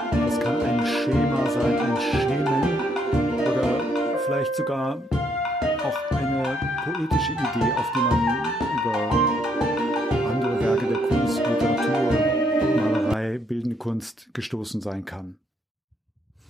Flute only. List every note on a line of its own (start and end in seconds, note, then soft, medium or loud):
0.00 0.14 F5 medium
0.12 0.28 D5 loud
0.30 0.44 D5 medium
0.48 0.62 F5 medium
0.63 0.91 F5 loud
1.14 1.40 F5 loud
1.39 1.46 D#5 medium
1.47 1.65 D5 medium
1.64 1.82 F5 loud
1.81 1.90 G5 medium
1.91 1.97 A#5 medium
1.96 2.12 A5 medium
2.12 2.28 G5 loud
2.29 2.48 F5 medium
2.46 2.63 A5 medium
2.62 2.97 G5 loud
2.96 3.12 F5 medium
3.13 3.40 F5 loud
3.39 3.47 D#5 medium
3.45 3.64 D5 medium
3.63 3.79 F5 loud
3.96 4.15 F5 medium
4.14 4.90 C5 medium
5.14 5.64 F5 loud
5.63 5.82 D#5 medium
5.81 6.13 D5 medium
6.13 6.44 F5 loud
6.46 6.92 G5 loud
7.10 7.34 A5 loud
7.36 7.45 G5 medium
7.44 7.59 F5 medium
7.60 7.78 A5 loud
7.76 7.92 A#5 loud
7.93 8.09 C6 loud
8.10 8.29 A#5 loud
8.27 8.44 G5 loud
8.44 8.63 A5 loud
8.61 8.95 A#5 loud
8.94 9.12 F5 loud
9.10 9.24 C6 loud
9.24 9.46 A#5 medium
9.24 9.29 C6 medium
9.45 9.62 G5 medium
9.61 9.78 A5 loud
9.78 9.97 A#5 medium
9.96 10.12 G5 medium
10.11 10.61 F5 medium
11.11 11.34 F5 loud
11.37 11.44 D#5 medium
11.45 11.63 D5 medium
11.61 11.78 F5 loud
11.78 11.95 G5 loud
11.94 12.11 F5 loud
12.12 12.91 D#5 loud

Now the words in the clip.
Das kann ein Schema sein, ein Schemen oder vielleicht sogar auch eine poetische Idee, auf die man über andere Werke der Kunst, Literatur, Malerei, bildende Kunst gestoßen sein kann.